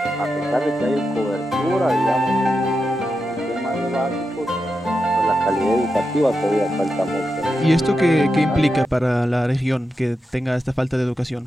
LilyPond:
<<
  \new Staff \with { instrumentName = "Quena" } { \time 2/4 \key d \minor \tempo 4 = 81 f''16 d''16 d''4 r8 | c'''8 a''4 g''8~ | g''16 f''16 f''4 r8 | c'''8 a''4 g''8 |
a''8 g''4 f''8 | a''8 g''16 e''16 c''8 d''8 | }
  \new Staff \with { instrumentName = "Charango" } { \time 2/4 \key d \minor <a' d'' f''>16 <d'' f''>16 <a' d'' f''>16 <a' d'' f''>16 <a' d'' f''>16 <a' d'' f''>16 <a' d'' f''>16 <d'' f''>16 | <e' g' c'' e'' g''>16 <e' c'' g''>16 <e' c'' e'' g''>16 <e' g' c'' e'' g''>16 <e' c'' e'' g''>16 <e' g' c'' e'' g''>16 <e' c'' e'' g''>16 <e' c'' g''>16 | <bes' d'' f''>16 <d'' f''>16 <bes' d'' f''>16 <bes' d'' f''>16 <bes' d'' f''>16 <bes' d'' f''>16 <bes' d'' f''>16 <d'' f''>16 | <a' c'' f''>16 <c'' f''>16 <a' c'' f''>16 <a' c'' f''>16 <a' c'' f''>16 <a' c'' f''>16 <a' c'' f''>16 <c'' f''>16 |
<a' d'' f''>16 <d'' f''>16 <a' d'' f''>16 <a' d'' f''>16 <a' d'' f''>16 <a' d'' f''>16 <a' d'' f''>16 <d'' f''>16 | <e' g' c'' e'' g''>16 <e' c'' g''>16 <e' c'' e'' g''>16 <e' g' c'' e'' g''>16 <e' c'' e'' g''>16 <e' g' c'' e'' g''>16 <e' c'' e'' g''>16 <e' c'' g''>16 | }
  \new Staff \with { instrumentName = "Nylon-string guitar" } { \time 2/4 \key d \minor d8 a'8 a8 a'8 | c8 g'8 g8 g'8 | bes,8 d'8 f8 d'8 | f,8 a8 c8 a8 |
d8 a'8 a8 a'8 | c8 g'8 g8 g'8 | }
>>